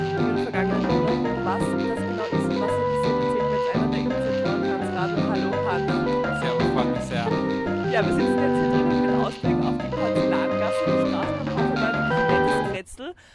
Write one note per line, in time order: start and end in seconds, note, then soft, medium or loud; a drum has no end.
0.00 0.39 G1 loud
0.00 0.16 G4 medium
0.17 0.37 B3 medium
0.17 0.37 D4 medium
0.17 0.36 F4 medium
0.17 0.38 G4 medium
0.17 high conga loud
0.17 short guiro medium
0.35 0.43 G4 medium
0.35 short guiro medium
0.54 0.82 B1 loud
0.54 0.70 G4 medium
0.54 cowbell medium
0.54 high conga soft
0.54 long guiro medium
0.71 0.78 B3 medium
0.71 0.78 D4 medium
0.71 0.78 G4 medium
0.71 0.79 D5 medium
0.71 high timbale medium
0.84 high timbale loud
0.89 1.18 D2 loud
0.89 0.96 B3 medium
0.89 0.96 D4 medium
0.89 0.96 F4 medium
0.89 1.14 B4 medium
0.89 high conga medium
0.89 low conga medium
0.89 short guiro medium
1.08 1.25 B3 medium
1.08 1.26 D4 medium
1.08 1.26 F4 medium
1.08 low timbale medium
1.08 short guiro medium
1.24 1.40 C2 loud
1.24 1.36 A#4 medium
1.24 cowbell loud
1.24 high conga soft
1.24 long guiro medium
1.37 1.49 F4 medium
1.44 1.86 G2 medium
1.48 1.60 A#4 medium
1.60 1.86 C4 medium
1.60 1.86 D#4 medium
1.60 1.86 G4 medium
1.60 1.72 A#4 medium
1.60 high conga loud
1.60 short guiro medium
1.73 1.84 F4 medium
1.78 short guiro medium
1.84 1.95 A#4 medium
1.96 2.11 G2 medium
1.96 2.08 A#4 medium
1.96 cowbell medium
1.96 high conga soft
1.96 long guiro medium
2.08 2.20 F4 medium
2.20 2.30 A#4 medium
2.31 2.61 G2 loud
2.31 2.57 C4 medium
2.31 2.57 D#4 medium
2.31 2.58 G4 medium
2.31 2.43 A#4 medium
2.31 high conga medium
2.31 short guiro medium
2.44 2.56 F4 medium
2.51 short guiro medium
2.56 2.66 B4 medium
2.63 2.65 A#4 medium
2.67 2.82 G1 loud
2.67 3.71 B4 medium
2.67 cowbell medium
2.67 long guiro medium
2.86 3.28 D2 medium
3.03 3.29 B3 medium
3.03 3.29 D4 medium
3.03 3.29 G4 medium
3.03 high conga loud
3.03 short guiro medium
3.21 low conga medium
3.21 short guiro medium
3.39 3.53 D2 medium
3.39 cowbell medium
3.39 high conga soft
3.39 long guiro medium
3.74 4.03 D2 loud
3.74 4.00 B3 medium
3.74 4.00 D4 medium
3.74 4.00 G4 medium
3.74 high conga medium
3.74 low conga medium
3.74 low timbale medium
3.74 short guiro medium
3.92 short guiro medium
4.06 4.08 B3 medium
4.10 4.24 C2 medium
4.10 4.45 C4 loud
4.10 cowbell medium
4.10 high conga soft
4.10 long guiro medium
4.27 4.70 G2 medium
4.45 4.71 C4 medium
4.45 4.71 D#4 medium
4.45 4.63 F4 loud
4.45 4.71 G4 medium
4.45 high conga loud
4.45 short guiro medium
4.63 4.81 G4 medium
4.63 short guiro medium
4.80 4.95 G2 loud
4.80 4.98 F#4 medium
4.80 cowbell medium
4.80 high conga soft
4.80 long guiro medium
4.97 5.16 F4 medium
4.97 high conga medium
5.16 5.45 G2 loud
5.16 5.42 C4 medium
5.16 5.34 D#4 medium
5.16 5.42 D#4 medium
5.16 5.42 G4 medium
5.16 high conga medium
5.16 short guiro medium
5.34 5.52 G4 medium
5.34 short guiro medium
5.52 5.67 G1 loud
5.52 5.70 B4 medium
5.52 cowbell loud
5.52 high conga soft
5.52 long guiro medium
5.70 6.13 D2 medium
5.70 5.88 G4 medium
5.88 6.13 B3 medium
5.88 6.14 D4 medium
5.88 6.05 F4 loud
5.88 6.14 G4 medium
5.88 high conga loud
5.88 high timbale medium
5.88 short guiro medium
6.06 6.23 B4 medium
6.06 short guiro medium
6.24 6.38 D2 medium
6.24 6.41 F5 medium
6.24 cowbell medium
6.24 high conga soft
6.24 high timbale loud
6.24 long guiro medium
6.42 6.59 B4 medium
6.42 high conga medium
6.42 low timbale loud
6.59 6.88 D2 loud
6.59 6.85 B3 medium
6.59 6.85 D4 medium
6.59 6.85 F4 medium
6.59 6.77 G4 medium
6.59 high conga medium
6.59 low conga medium
6.59 low timbale loud
6.59 short guiro medium
6.77 6.94 B3 medium
6.77 6.95 D#4 medium
6.77 low timbale medium
6.77 short guiro medium
6.95 7.09 C2 loud
6.95 cowbell loud
6.95 high conga soft
6.95 long guiro medium
7.12 7.55 G2 medium
7.12 high conga medium
7.26 7.29 A4 medium
7.30 7.56 C4 medium
7.30 7.56 D#4 medium
7.30 7.56 G4 medium
7.30 7.46 A#4 loud
7.30 high conga loud
7.30 short guiro medium
7.47 7.65 A#4 medium
7.47 short guiro medium
7.66 7.80 G2 medium
7.66 7.83 F4 medium
7.66 cowbell medium
7.66 high conga soft
7.66 long guiro medium
7.84 8.01 G4 medium
7.84 high conga medium
8.01 8.30 G2 loud
8.01 8.27 C4 medium
8.01 8.27 D#4 medium
8.01 8.20 F4 medium
8.01 8.28 F4 medium
8.01 high conga medium
8.01 low timbale medium
8.01 short guiro medium
8.19 9.22 B3 medium
8.19 9.23 G4 loud
8.19 short guiro medium
8.37 8.52 G1 loud
8.37 cowbell loud
8.37 long guiro medium
8.55 8.98 D2 medium
8.55 high conga medium
8.73 8.98 B3 medium
8.73 8.99 D4 medium
8.73 8.99 G4 loud
8.73 high conga medium
8.73 short guiro medium
8.90 low conga medium
8.90 short guiro medium
9.08 9.23 D2 medium
9.08 cowbell medium
9.08 high conga soft
9.08 long guiro medium
9.43 9.73 D2 loud
9.43 9.69 B3 medium
9.43 9.70 D4 medium
9.43 9.70 F4 loud
9.43 high conga medium
9.43 low conga medium
9.43 short guiro medium
9.62 short guiro medium
9.79 9.94 C2 loud
9.79 cowbell loud
9.79 high conga soft
9.79 long guiro medium
9.92 9.95 B4 medium
9.97 10.40 G2 medium
9.97 10.14 D#4 medium
9.97 10.14 C5 medium
10.15 10.41 C4 medium
10.15 10.32 D#4 medium
10.15 10.41 D#4 medium
10.15 10.41 G4 medium
10.15 10.33 C5 medium
10.15 high conga loud
10.15 short guiro medium
10.33 10.50 D#4 medium
10.33 10.48 C5 medium
10.33 short guiro medium
10.49 10.65 G2 medium
10.49 10.66 C5 medium
10.49 10.67 D#5 medium
10.49 cowbell medium
10.49 high conga soft
10.49 long guiro medium
10.68 10.85 C5 medium
10.68 10.86 D#5 medium
10.86 11.15 G2 loud
10.86 11.12 C4 medium
10.86 11.12 D#4 medium
10.86 11.12 G4 medium
10.86 11.03 C5 medium
10.86 11.04 D#5 medium
10.86 high conga medium
10.86 low timbale medium
10.86 short guiro medium
11.04 11.39 D5 loud
11.04 short guiro medium
11.22 11.37 G1 medium
11.22 cowbell loud
11.22 high conga soft
11.22 high timbale medium
11.22 long guiro medium
11.39 11.82 D2 medium
11.47 high timbale loud
11.57 11.83 B3 medium
11.57 11.83 D4 medium
11.57 11.75 G4 loud
11.57 11.84 G4 medium
11.57 high conga loud
11.57 low timbale medium
11.57 short guiro medium
11.76 12.10 F5 loud
11.76 short guiro medium
11.82 low timbale medium
11.93 12.08 D2 loud
11.93 cowbell medium
11.93 high conga soft
11.93 low timbale loud
11.93 long guiro medium
12.05 low timbale medium
12.10 12.60 B4 medium
12.10 12.63 G5 medium
12.10 high conga medium
12.17 low timbale medium
12.28 12.45 F2 medium
12.28 12.54 B3 medium
12.28 12.54 D4 medium
12.28 12.47 G4 loud
12.28 12.54 G4 medium
12.28 high conga medium
12.28 low conga medium
12.28 low timbale loud
12.28 short guiro medium
12.46 12.63 D2 medium
12.46 12.65 G#4 medium
12.46 short guiro medium
12.53 low timbale loud
12.64 12.77 C2 medium
12.64 12.72 G4 medium
12.64 cowbell medium
12.64 low conga medium
12.64 long guiro medium